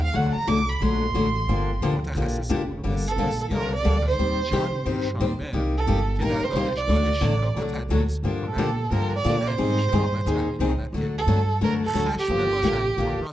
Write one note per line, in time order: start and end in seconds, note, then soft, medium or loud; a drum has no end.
0.00 0.13 D#2 medium
0.00 0.17 F5 loud
0.13 0.33 D2 medium
0.13 0.34 D3 medium
0.13 0.34 F#3 medium
0.13 0.35 A3 medium
0.13 0.35 D4 medium
0.13 0.35 F#4 medium
0.13 0.34 F#5 medium
0.35 0.49 A#5 loud
0.35 muted upright bass stroke soft
0.47 0.80 C2 medium
0.47 0.59 D3 loud
0.47 0.59 F#3 loud
0.47 0.59 A3 medium
0.47 0.59 D4 loud
0.47 0.59 F#4 loud
0.47 0.70 D6 loud
0.69 0.84 B5 loud
0.81 1.14 A#1 medium
0.81 1.02 D3 medium
0.81 1.02 F#3 medium
0.81 1.02 A3 medium
0.81 1.02 D4 medium
0.81 1.03 F#4 medium
0.81 1.83 C6 loud
1.14 1.47 A1 medium
1.14 1.26 D3 medium
1.14 1.26 F#3 medium
1.14 1.26 A3 medium
1.14 1.26 D4 medium
1.14 1.26 F#4 medium
1.47 1.80 G1 medium
1.47 1.69 D3 medium
1.47 1.70 F3 medium
1.47 1.70 A#3 medium
1.47 1.70 D4 medium
1.47 1.70 G4 medium
1.81 2.14 D2 medium
1.81 1.93 D3 loud
1.81 1.94 F3 medium
1.81 1.94 A#3 loud
1.81 1.94 D4 loud
1.81 1.94 G4 medium
2.15 2.48 A#1 medium
2.15 2.37 D3 medium
2.15 2.37 F3 medium
2.15 2.37 A#3 medium
2.15 2.37 D4 medium
2.15 2.38 G4 medium
2.49 2.82 F1 medium
2.49 2.61 D3 medium
2.49 2.61 F3 loud
2.49 2.61 A#3 medium
2.49 2.61 D4 medium
2.49 2.61 G4 loud
2.83 3.16 G1 medium
2.83 3.04 D3 medium
2.83 3.05 G3 medium
2.83 3.05 A#3 medium
2.83 3.05 D4 medium
2.83 3.05 A4 medium
3.08 3.37 A4 medium
3.16 3.49 A#1 medium
3.16 3.29 D3 medium
3.16 3.29 G3 medium
3.16 3.29 A#3 loud
3.16 3.29 D4 medium
3.16 3.29 A4 medium
3.41 3.46 A4 medium
3.50 3.83 C2 medium
3.50 3.72 D3 medium
3.50 3.72 G3 medium
3.50 3.72 A#3 medium
3.50 3.72 D4 medium
3.50 3.72 A4 medium
3.50 3.73 A#4 medium
3.76 4.04 D5 medium
3.84 4.18 D2 medium
3.84 3.96 D3 medium
3.84 3.96 G3 medium
3.84 3.96 A#3 medium
3.84 3.96 D4 loud
3.84 3.96 A4 medium
4.08 5.04 C5 loud
4.18 4.51 D#2 medium
4.18 4.39 D#3 medium
4.18 4.40 G3 medium
4.18 4.40 C4 medium
4.18 4.40 G4 medium
4.18 4.40 C5 medium
4.51 4.85 C3 medium
4.51 4.63 D#3 medium
4.51 4.64 G3 loud
4.51 4.64 C4 loud
4.51 4.64 G4 loud
4.51 4.64 C5 loud
4.85 5.18 G2 medium
4.85 5.07 D#3 medium
4.85 5.07 G3 medium
4.85 5.07 C4 medium
4.85 5.07 G4 medium
4.85 5.07 C5 medium
5.19 5.39 D#2 medium
5.19 5.31 D#3 medium
5.19 5.31 G3 medium
5.19 5.31 C4 medium
5.19 5.31 G4 medium
5.19 5.32 C5 medium
5.40 muted upright bass stroke soft
5.53 5.86 C2 medium
5.53 5.74 C3 medium
5.53 5.74 G3 medium
5.53 5.74 A#3 medium
5.53 5.74 D#4 medium
5.53 5.74 G4 medium
5.77 6.19 A4 medium
5.87 6.20 G1 medium
5.87 5.98 C3 medium
5.87 5.98 G3 medium
5.87 5.98 A#3 medium
5.87 5.99 D#4 medium
5.87 5.99 G4 loud
6.20 6.40 A#1 medium
6.20 6.42 C3 medium
6.20 6.42 G3 medium
6.20 6.42 A#3 medium
6.20 6.42 D#4 medium
6.20 6.42 G4 medium
6.20 6.45 A#4 medium
6.40 6.76 C5 medium
6.40 muted upright bass stroke soft
6.53 6.86 C2 medium
6.53 6.66 C3 medium
6.53 6.66 G3 medium
6.53 6.66 A#3 medium
6.53 6.67 D#4 medium
6.53 6.66 G4 medium
6.77 7.73 D5 loud
6.87 7.20 D2 medium
6.87 7.09 D3 medium
6.87 7.09 F#3 medium
6.87 7.09 A3 medium
6.87 7.09 D4 medium
6.87 7.10 F#4 medium
7.21 7.54 A1 medium
7.21 7.32 D3 loud
7.21 7.33 F#3 loud
7.21 7.33 A3 medium
7.21 7.33 D4 loud
7.21 7.33 F#4 loud
7.55 7.88 C2 medium
7.55 7.77 D3 medium
7.55 7.77 F#3 medium
7.55 7.77 A3 medium
7.55 7.77 D4 medium
7.55 7.77 F#4 medium
7.89 8.22 D2 medium
7.89 8.01 D3 medium
7.89 8.01 F#3 medium
7.89 8.01 A3 medium
7.89 8.01 D4 medium
7.89 8.01 F#4 medium
8.23 8.55 G2 medium
8.23 8.44 D3 medium
8.23 8.45 F3 medium
8.23 8.45 A#3 medium
8.23 8.45 D4 medium
8.23 8.45 G4 medium
8.46 8.89 A4 medium
8.56 8.89 A#2 medium
8.56 8.69 D3 medium
8.56 8.69 F3 medium
8.56 8.69 A#3 loud
8.56 8.69 D4 medium
8.56 8.69 G4 loud
8.91 9.23 G2 medium
8.91 9.12 D3 medium
8.91 9.12 F3 medium
8.91 9.12 A#3 medium
8.91 9.12 D4 medium
8.91 9.12 G4 medium
8.91 9.13 A#4 medium
9.15 9.49 D5 loud
9.24 9.57 A#2 medium
9.24 9.36 D3 medium
9.24 9.36 F3 medium
9.24 9.36 A#3 medium
9.24 9.36 D4 medium
9.24 9.36 G4 medium
9.47 10.48 C5 loud
9.58 9.91 G#2 medium
9.58 9.79 D#3 medium
9.58 9.79 G3 medium
9.58 9.79 C4 medium
9.58 9.79 D#4 medium
9.58 9.79 G#4 medium
9.92 10.25 G2 medium
9.92 10.03 D#3 loud
9.92 10.04 G3 medium
9.92 10.03 C4 medium
9.92 10.04 D#4 loud
9.92 10.04 G#4 medium
10.25 10.58 D#2 medium
10.25 10.47 D#3 medium
10.25 10.47 G3 medium
10.25 10.47 C4 medium
10.25 10.47 D#4 medium
10.25 10.47 G#4 medium
10.59 10.79 C2 medium
10.59 10.71 D#3 medium
10.59 10.71 G3 medium
10.59 10.71 C4 medium
10.59 10.71 D#4 loud
10.59 10.71 G#4 medium
10.80 muted upright bass stroke soft
10.93 11.26 D2 medium
10.93 11.15 D3 medium
10.93 11.15 F#3 medium
10.93 11.15 A3 medium
10.93 11.15 D4 medium
10.93 11.15 F#4 medium
11.18 11.60 A4 medium
11.26 11.60 G2 medium
11.26 11.39 D3 medium
11.26 11.39 F#3 loud
11.26 11.39 A3 loud
11.26 11.39 D4 loud
11.26 11.39 F#4 loud
11.61 11.94 F#2 medium
11.61 11.82 D3 medium
11.61 11.82 F#3 medium
11.61 11.82 A3 medium
11.61 11.82 D4 medium
11.61 11.82 F#4 medium
11.61 11.73 A#4 loud
11.85 12.15 A4 loud
11.94 12.14 D2 medium
11.94 12.06 D3 medium
11.94 12.06 F#3 medium
11.94 12.06 A3 medium
11.94 12.06 D4 medium
11.94 12.06 F#4 loud
12.15 muted upright bass stroke soft
12.19 13.27 G4 loud
12.28 12.61 G1 medium
12.28 12.50 D3 medium
12.28 12.50 F3 medium
12.28 12.50 A#3 medium
12.28 12.50 D4 medium
12.28 12.51 G4 medium
12.62 12.95 A1 medium
12.62 12.74 D3 loud
12.62 12.74 F3 medium
12.62 12.74 A#3 medium
12.62 12.74 D4 medium
12.62 12.75 G4 medium
12.97 13.16 A#1 medium
12.97 13.18 D3 medium
12.97 13.18 F3 medium
12.97 13.18 A#3 medium
12.97 13.19 D4 medium
12.97 13.18 G4 medium
13.19 muted upright bass stroke soft